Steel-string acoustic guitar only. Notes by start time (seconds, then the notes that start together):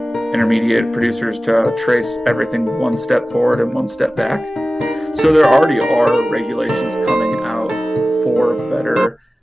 Already playing: G2 A#3 D4 A#4
0.14 A#4
0.39 G2
0.77 A#3
1.00 G2
1.65 D3 A4
2.03 D#4
2.28 D3 C4
2.67 A4
2.93 D3
3.30 C4
3.53 D3
4.17 D#3 G4
4.56 D#4
4.80 D#3 D4
5.18 G4
5.43 D#3
5.82 D4
6.06 D#3
6.69 D3 F#3 C4 D#4
7.07 D#4
7.31 D3 C4
7.71 D#4
7.96 D3
8.36 C4
8.58 D#3
8.96 F#3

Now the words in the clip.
intermediate producers to trace everything one step forward and one step back. So there already are regulations coming out for better